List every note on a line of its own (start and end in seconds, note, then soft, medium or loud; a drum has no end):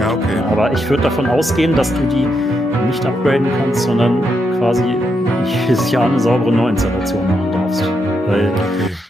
0.00 1.74 E3 medium
0.00 1.74 G3 medium
0.00 1.70 B3 medium
0.00 0.23 E4 medium
0.00 1.70 B4 medium
0.22 0.32 E2 medium
0.22 0.46 G3 soft
0.22 0.46 B3 medium
0.22 0.73 C#4 medium
0.48 0.57 E2 soft
0.48 0.56 G3 soft
0.48 0.56 B3 soft
0.72 0.82 E2 soft
0.72 0.82 E3 soft
0.72 0.82 G3 soft
0.72 1.49 B3 medium
0.72 2.21 F#4 soft
0.72 2.21 F#6 soft
0.98 1.06 E2 medium
0.98 1.22 G3 medium
0.98 1.22 B3 medium
1.24 1.32 E2 soft
1.24 1.32 G3 soft
1.24 1.32 B3 soft
1.24 2.72 G6 soft
1.49 1.57 E2 soft
1.49 1.57 E3 soft
1.49 1.57 G3 soft
1.73 1.83 B2 medium
1.73 1.97 F#3 medium
1.73 6.77 F#3 medium
1.73 6.74 B3 medium
1.73 1.97 B3 soft
1.73 2.71 D4 medium
1.73 6.77 F#4 medium
1.73 taiko soft
2.23 2.33 B2 soft
2.23 2.32 D3 soft
2.23 2.31 F#3 soft
2.49 2.57 B2 soft
2.49 2.58 F#3 soft
2.49 2.58 B3 soft
2.74 2.83 B2 medium
2.74 2.98 F#3 soft
2.74 2.98 B3 soft
2.74 3.12 F#4 medium
2.74 4.22 E6 soft
3.00 3.08 B2 soft
3.00 3.08 F#3 soft
3.00 3.08 B3 soft
3.12 3.25 A#4 medium
3.25 3.33 B2 soft
3.25 3.33 D3 soft
3.25 3.33 F#3 soft
3.25 4.26 G#4 medium
3.50 3.58 B2 medium
3.50 3.74 F#3 medium
3.50 3.74 B3 soft
3.75 3.83 B2 soft
3.75 3.83 F#3 soft
3.75 3.83 B3 soft
3.75 5.24 A#4 soft
3.75 5.23 A#5 soft
4.00 4.08 B2 soft
4.00 4.09 D3 soft
4.00 4.08 F#3 soft
4.25 4.33 B2 medium
4.25 4.50 F#3 medium
4.25 4.50 B3 soft
4.25 5.25 F#4 medium
4.76 4.84 B2 soft
4.76 4.84 D3 soft
4.76 4.84 F#3 soft
5.01 5.09 B2 soft
5.01 5.10 F#3 soft
5.01 5.10 B3 soft
5.26 5.34 B2 medium
5.26 5.50 F#3 soft
5.26 5.50 B3 soft
5.26 5.77 E4 medium
5.52 5.60 B2 soft
5.52 5.60 F#3 soft
5.52 5.60 B3 soft
5.77 5.86 B2 soft
5.77 5.85 D3 soft
5.77 5.86 F#3 soft
5.77 6.78 D4 medium
5.77 7.25 C#5 soft
5.77 7.25 C#6 soft
6.02 6.10 B2 medium
6.02 6.26 F#3 soft
6.02 6.26 B3 medium
6.27 6.36 B2 soft
6.27 6.36 F#3 soft
6.27 6.35 B3 soft
6.52 6.62 B2 soft
6.52 6.60 D3 soft
6.52 6.61 F#3 soft
6.78 6.86 F#2 soft
6.78 7.02 F#3 soft
6.78 8.88 F#3 medium
6.78 7.02 A#3 soft
6.78 7.29 C#4 medium
6.78 8.88 C#4 medium
6.78 8.88 F#4 medium
6.78 8.88 A#4 medium
6.78 taiko soft
7.28 7.37 F#2 soft
7.28 7.37 C#3 soft
7.28 7.37 F#3 soft
7.28 8.29 D#4 medium
7.53 7.63 F#2 soft
7.53 7.63 F#3 soft
7.53 7.63 A#3 soft
7.53 8.88 A#5 soft
7.79 7.87 F#2 soft
7.79 8.03 F#3 soft
7.79 8.03 A#3 soft
8.05 8.13 F#2 soft
8.05 8.13 F#3 soft
8.05 8.13 A#3 soft
8.29 8.38 F#2 soft
8.29 8.39 C#3 soft
8.29 8.39 F#3 soft
8.29 8.88 C#4 medium
8.54 8.62 F#2 soft
8.54 8.79 F#3 soft
8.54 8.79 A#3 soft
8.80 8.88 F#2 soft
8.80 8.88 F#3 soft
8.80 8.88 A#3 soft